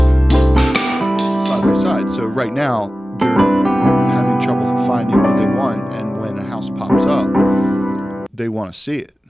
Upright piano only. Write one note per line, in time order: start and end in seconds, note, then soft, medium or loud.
0.00 0.26 A3 medium
0.00 0.27 D4 medium
0.00 0.27 E4 medium
0.00 0.28 G4 medium
0.00 0.29 C5 loud
0.29 1.55 A3 medium
0.29 1.55 D4 medium
0.29 1.56 E4 medium
0.29 1.56 G4 medium
0.34 1.57 C5 medium
1.62 3.29 G3 medium
1.62 3.30 C4 medium
1.62 3.30 D4 medium
1.66 3.31 E4 medium
1.66 3.32 B4 medium
3.36 3.79 G3 medium
3.36 3.80 C4 medium
3.36 3.80 D4 medium
3.36 3.81 E4 medium
3.41 3.82 B4 medium
3.82 5.08 C3 medium
3.82 5.07 G3 medium
3.82 5.09 D4 medium
3.82 5.09 E4 medium
3.87 5.10 B4 medium
5.12 6.81 G3 medium
5.12 6.81 C4 medium
5.12 6.82 D4 medium
5.12 6.82 E4 medium
5.18 5.24 C#5 medium
5.24 6.86 D5 medium
6.90 7.32 G3 medium
6.90 7.33 C4 medium
6.90 7.34 D4 medium
6.90 7.34 E4 medium
6.95 7.35 B4 medium
7.35 8.27 G3 medium
7.35 8.27 C4 medium
7.35 8.27 D4 medium
7.35 8.27 E4 medium
7.40 8.27 B4 medium